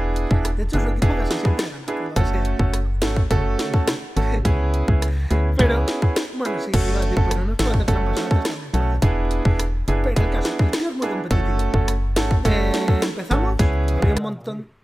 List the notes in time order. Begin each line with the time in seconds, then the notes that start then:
Already playing: E1 B3 D4 E4 G#4
0.16 closed hi-hat
0.30 E1 B3 D4 E4 G#4, kick
0.45 cross-stick, closed hi-hat
0.73 F#1 B3 D4 E4 G#4, closed hi-hat
1.02 E1 B3 D4 E4 G#4, kick, closed hi-hat
1.31 snare, closed hi-hat
1.45 B3 D4 E4 G#4, kick
1.59 cross-stick, snare, closed hi-hat
1.88 B3 D4 E4 G#4, closed hi-hat
2.16 F#1 A3 C#4 F#4 A4, kick, closed hi-hat
2.45 closed hi-hat
2.59 F#1 A3 C#4 F#4 A4, kick
2.73 cross-stick, closed hi-hat
3.02 G#1 A3 C#4 F#4 A4, snare, closed hi-hat
3.16 kick
3.31 F#1 A3 C#4 F#4 A4, kick, closed hi-hat
3.59 snare, closed hi-hat
3.73 A3 C#4 F#4 A4, kick
3.87 cross-stick, snare, closed hi-hat
4.16 G#1 A3 C#4 F#4 A4, closed hi-hat
4.45 C#2 B3 C#4 E4 G#4, kick, closed hi-hat
4.74 closed hi-hat
4.88 C#2 B3 C#4 E4 G#4, kick
5.02 cross-stick, closed hi-hat
5.30 D2 B3 C#4 E4 G#4, closed hi-hat
5.59 C#2 B3 C#4 E4 G#4, kick, closed hi-hat
5.88 snare, closed hi-hat
6.02 B3 C#4 E4 G#4, kick
6.16 cross-stick, snare, closed hi-hat
6.45 B3 C#4 E4 G#4, closed hi-hat
6.74 F#1 A3 C#4 F#4 A4, kick, closed hi-hat, crash
7.02 closed hi-hat
7.16 F#1 A3 C#4 F#4 A4, kick
7.31 cross-stick, closed hi-hat
7.59 G#1 A3 C#4 F#4 A4, snare, closed hi-hat
7.74 kick
7.88 F#1 A3 C#4 F#4 A4, kick, closed hi-hat
8.17 snare, closed hi-hat
8.31 A3 C#4 F#4 A4, kick
8.45 cross-stick, snare, closed hi-hat
8.73 B1 A3 C#4 F#4 A4, closed hi-hat
9.02 E1 B3 D4 E4 G#4, kick, closed hi-hat
9.31 closed hi-hat
9.45 E1 B3 D4 E4 G#4, kick
9.59 cross-stick, closed hi-hat
9.88 F#1 B3 D4 E4 G#4, closed hi-hat
10.16 E1 B3 D4 E4 G#4, kick, closed hi-hat
10.45 snare, closed hi-hat
10.59 B3 D4 E4 G#4, kick
10.73 cross-stick, snare, closed hi-hat
11.02 B3 D4 E4 G#4, closed hi-hat
11.31 F#1 A3 C#4 F#4 A4, kick, closed hi-hat
11.59 closed hi-hat
11.74 F#1 A3 C#4 F#4 A4, kick
11.88 cross-stick, closed hi-hat
12.16 G#1 A3 C#4 F#4 A4, snare, closed hi-hat
12.31 kick
12.45 F#1 A3 C#4 F#4 A4, kick, closed hi-hat
12.74 snare, closed hi-hat
12.88 A3 C#4 F#4 A4, kick
13.02 cross-stick, snare, closed hi-hat
13.31 G#1 A3 C#4 F#4 A4, closed hi-hat
13.59 C#2 B3 C#4 E4 G#4, kick, closed hi-hat
13.88 closed hi-hat
14.02 C#2 B3 C#4 E4 G#4, kick